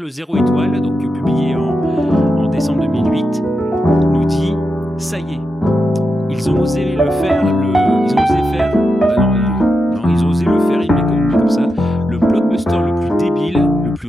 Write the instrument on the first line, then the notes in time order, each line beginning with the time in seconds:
upright piano
0.33 G2 D3 F#3
0.38 B3
1.23 E3 G3 B3
1.55 G4
1.68 F#4
1.83 E4
1.97 D4
2.09 F#2 E3 A3
2.13 C4
2.57 D4
2.78 E4
2.94 B2
2.98 F#3 A3
3.05 D#4
3.44 B4
3.58 A4
3.72 F#4
3.84 E2 E3 G3
3.89 D4
5.61 A2 E3 G3
5.66 C4
6.46 D2 D3
6.53 F#3 C4
6.96 A4 D5
7.08 F#4
7.19 E4
7.29 D4 E5
7.42 G2
7.75 F#5
7.86 G3 A3 B3 E4
8.17 G5
8.29 D2
8.59 E5
8.73 G3 A3 B3 E4
9.01 D#5
9.17 C2
9.60 A#3 C4 D#4
10.04 F2
10.46 G3 A3 D#4 F4
10.89 A#1 D3
11.33 A3 A#3 C4 D4 E4
11.77 F1
12.22 A3 A#3 C4 D4 E4
12.66 F2 F3
13.10 G#3 D#4 F4
13.55 A#1 D3